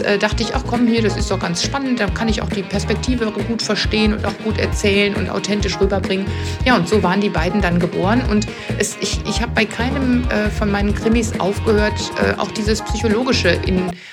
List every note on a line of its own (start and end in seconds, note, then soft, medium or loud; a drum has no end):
0.00 0.28 D#4 medium
0.00 0.27 F4 medium
0.00 2.04 G#4 medium
0.09 0.30 D#3 loud
0.09 snare soft
0.21 ride medium
0.31 0.38 A#1 loud
0.31 2.06 A#3 medium
0.31 0.37 A#3 loud
0.31 3.81 C#5 medium
0.31 kick loud
0.31 ride medium
0.42 0.56 A#3 loud
0.42 0.56 C#4 medium
0.42 0.56 G#4 loud
0.42 snare soft
0.54 kick medium
0.54 ride medium
0.64 0.71 A#1 medium
0.64 snare soft
0.75 snare loud
0.75 clap loud
0.75 ride medium
0.87 0.96 D#4 medium
0.87 snare medium
0.97 1.19 A#1 loud
0.97 1.30 G#3 loud
0.97 ride medium
1.08 1.17 A#3 medium
1.08 1.17 C#4 medium
1.08 1.17 G#4 loud
1.08 snare soft
1.19 muted picked electric bass stroke soft
1.19 kick loud
1.19 ride medium
1.31 1.37 A#1 medium
1.31 1.40 G#4 loud
1.42 1.51 A#3 loud
1.42 snare soft
1.42 ride medium
1.53 1.58 A#3 medium
1.53 muted picked electric bass stroke soft
1.63 1.70 A#1 loud
1.63 1.73 C#4 loud
1.63 snare loud
1.63 clap loud
1.63 ride medium
1.75 ride soft
1.85 2.06 G#3 loud
1.85 ride medium
1.97 snare soft
2.08 2.15 D#2 loud
2.08 2.13 D#3 loud
2.08 3.82 D#4 medium
2.08 3.82 G4 medium
2.08 kick loud
2.08 ride medium
2.19 2.33 C#4 loud
2.19 2.33 D#4 medium
2.19 2.33 G4 loud
2.29 kick medium
2.29 ride medium
2.41 2.47 D#2 medium
2.51 snare loud
2.51 clap loud
2.51 ride medium
2.63 2.73 G3 medium
2.73 3.00 D#2 loud
2.73 3.06 C#3 loud
2.73 snare medium
2.73 ride medium
2.85 2.94 C#4 medium
2.85 2.94 D#4 medium
2.85 2.94 G4 loud
2.85 ride soft
2.95 ride medium
3.07 3.14 D#2 medium
3.07 3.16 C#4 loud
3.07 kick medium
3.18 3.28 D#3 loud
3.18 ride medium
3.29 3.35 D#3 medium
3.29 muted picked electric bass stroke soft
3.39 3.47 A#1 loud
3.39 3.50 G3 loud
3.39 snare loud
3.39 clap loud
3.39 ride medium
3.62 3.83 C#3 loud
3.62 ride medium
3.84 3.91 F1 loud
3.84 3.90 F3 loud
3.84 7.34 D#4 medium
3.84 7.33 F4 medium
3.84 9.09 G#4 medium
3.84 kick loud
3.84 ride medium
3.95 4.09 D#4 medium
3.95 4.09 F4 medium
3.95 4.09 G#4 loud
3.95 snare soft
4.05 kick loud
4.05 ride medium
4.17 4.24 F1 medium
4.17 snare soft
4.28 snare loud
4.28 clap loud
4.28 ride medium
4.39 4.49 A#3 medium
4.39 snare medium
4.50 4.72 F1 loud
4.50 4.82 D#3 loud
4.50 ride medium
4.61 4.70 D#4 medium
4.61 4.70 F4 medium
4.61 4.70 G#4 loud
4.61 snare medium
4.72 kick loud
4.72 ride medium
4.83 4.90 F1 medium
4.83 4.93 D#4 loud
4.94 5.04 F3 loud
4.94 snare soft
4.94 ride medium
5.05 5.16 D#3 medium
5.05 muted picked electric bass stroke soft
5.16 5.23 F1 loud
5.16 5.26 G#3 loud
5.16 snare loud
5.16 clap loud
5.16 ride medium
5.27 ride soft
5.38 5.60 D#3 loud
5.38 ride medium
5.50 snare soft
5.60 5.67 F1 loud
5.60 5.66 F3 loud
5.60 kick loud
5.60 ride medium
5.72 5.86 D#4 loud
5.72 5.86 F4 medium
5.72 5.86 G#4 loud
5.82 kick medium
5.82 ride medium
5.93 6.00 F1 medium
6.04 snare loud
6.04 clap loud
6.04 ride medium
6.16 6.26 A#3 medium
6.26 6.53 F1 loud
6.26 6.59 D#3 loud
6.26 snare soft
6.26 ride medium
6.38 ride soft
6.49 ride medium
6.60 6.67 F1 medium
6.60 6.69 D#4 loud
6.60 kick loud
6.70 6.80 F3 loud
6.70 snare loud
6.70 ride medium
6.82 6.92 D#3 medium
6.82 muted picked electric bass stroke soft
6.82 snare soft
6.93 7.00 F1 loud
6.93 7.03 G#3 loud
6.93 clap loud
6.93 ride medium
7.03 snare loud
7.03 ride medium
7.14 7.36 D#3 loud
7.14 snare soft
7.27 ride medium
7.37 7.44 A#1 loud
7.37 7.43 A#3 loud
7.37 9.12 A#3 medium
7.37 10.87 C#5 medium
7.37 kick loud
7.37 ride medium
7.48 7.62 A#3 loud
7.48 7.62 C#4 medium
7.48 7.62 G#4 loud
7.48 snare soft
7.60 kick loud
7.60 ride medium
7.70 7.77 A#1 medium
7.70 snare medium
7.81 snare loud
7.81 clap loud
7.81 ride medium
7.92 8.02 D#4 medium
7.92 snare medium
8.03 8.25 A#1 loud
8.03 8.35 G#3 loud
8.03 ride medium
8.15 8.23 A#3 medium
8.15 8.23 C#4 medium
8.15 8.23 G#4 loud
8.15 snare medium
8.25 kick loud
8.25 ride medium
8.36 8.43 A#1 medium
8.36 8.46 G#4 medium
8.48 8.57 A#3 loud
8.48 snare medium
8.48 ride medium
8.59 8.69 G#3 medium
8.59 muted picked electric bass stroke soft
8.69 8.76 A#1 loud
8.69 8.79 C#4 loud
8.69 snare loud
8.69 clap loud
8.69 ride medium
8.81 ride soft
8.92 9.12 G#3 loud
8.92 ride medium
9.03 snare soft
9.13 9.20 D#2 loud
9.13 9.19 D#3 loud
9.13 10.88 D#4 medium
9.13 10.88 G4 medium
9.13 kick loud
9.13 ride medium
9.25 9.39 C#4 loud
9.25 9.39 D#4 medium
9.25 9.39 G4 loud
9.36 kick medium
9.36 ride medium
9.47 9.53 D#2 medium
9.57 snare loud
9.57 clap loud
9.57 ride medium
9.69 9.79 G3 medium
9.79 10.06 D#2 loud
9.79 10.12 C#3 loud
9.79 snare loud
9.79 ride medium
9.91 9.99 C#4 medium
9.91 9.99 D#4 medium
9.91 9.99 G4 loud
9.91 snare loud
9.91 ride medium
10.01 snare medium
10.01 ride medium
10.01 swell medium
10.13 10.19 D#2 medium
10.13 10.22 C#4 loud
10.13 ride medium
10.24 10.30 A#3 loud
10.24 10.33 C#4 medium
10.24 10.33 D#4 medium
10.24 10.33 G4 medium
10.24 kick loud
10.24 ride medium
10.35 10.44 G3 medium
10.35 muted picked electric bass stroke soft
10.35 snare soft
10.45 10.72 D#2 medium
10.45 10.56 A#3 loud
10.45 kick medium
10.45 clap loud
10.45 ride medium
10.57 kick loud
10.57 ride medium
10.68 10.78 G3 loud
10.68 snare soft
10.79 kick medium
10.79 ride medium
10.90 10.97 F1 loud
10.90 10.96 F3 loud
10.90 13.91 D#4 medium
10.90 13.91 F4 medium
10.90 13.91 G#4 medium
10.90 kick loud
10.90 ride medium
10.90 downlifter medium
10.90 shaker medium
11.01 11.15 D#4 loud
11.01 11.15 F4 medium
11.01 11.15 G#4 loud
11.01 snare medium
11.01 shaker soft
11.12 kick loud
11.12 ride medium
11.23 11.30 F1 medium
11.23 snare medium
11.23 shaker medium
11.34 snare loud
11.34 clap loud
11.34 ride medium
11.34 shaker medium
11.45 11.55 A#3 medium
11.45 snare medium
11.45 shaker soft
11.56 11.77 F1 loud
11.56 11.88 D#3 loud
11.56 ride medium
11.67 11.76 D#4 medium
11.67 11.76 F4 medium
11.67 11.76 G#4 loud
11.67 snare medium
11.67 shaker medium
11.78 11.91 A#5 medium
11.78 kick loud
11.78 ride medium
11.78 shaker medium
11.89 11.96 F1 medium
11.89 11.99 D#4 loud
11.89 shaker soft
12.00 12.10 F3 loud
12.00 12.10 D#4 medium
12.00 12.10 F4 medium
12.00 12.10 G#4 medium
12.00 snare medium
12.00 ride medium
12.11 12.22 D#3 medium
12.11 12.25 D#4 medium
12.11 12.25 F4 medium
12.11 12.25 G#4 loud
12.11 muted picked electric bass stroke soft
12.11 shaker medium
12.22 12.29 F2 loud
12.22 12.32 G#3 loud
12.22 snare loud
12.22 clap loud
12.22 ride medium
12.22 shaker medium
12.33 ride soft
12.33 shaker soft
12.44 12.65 D#3 loud
12.44 ride medium
12.56 snare soft
12.56 shaker medium
12.66 12.73 F1 loud
12.66 12.72 F3 loud
12.66 kick loud
12.66 ride medium
12.66 shaker medium
12.77 12.91 D#4 loud
12.77 12.91 F4 medium
12.77 12.91 G#4 loud
12.77 shaker soft
12.89 12.96 G#5 medium
12.89 kick loud
12.89 ride medium
13.00 13.06 F1 medium
13.00 13.07 G#5 medium
13.00 shaker medium
13.10 snare loud
13.10 clap loud
13.10 ride loud
13.10 shaker medium
13.21 13.31 A#3 medium
13.21 shaker soft
13.32 13.59 F1 loud
13.32 13.65 D#3 loud
13.32 snare soft
13.32 ride medium
13.44 ride soft
13.44 shaker medium
13.55 ride loud
13.55 shaker medium
13.65 13.72 F1 medium
13.65 13.75 D#4 loud
13.65 kick medium
13.65 shaker soft
13.76 13.86 F3 loud
13.76 13.86 D#4 medium
13.76 13.86 F4 medium
13.76 13.86 G#4 medium
13.76 snare loud
13.76 ride medium
13.87 13.91 D#3 medium
13.87 13.91 D#4 medium
13.87 13.91 F5 medium
13.87 snare soft
13.87 shaker medium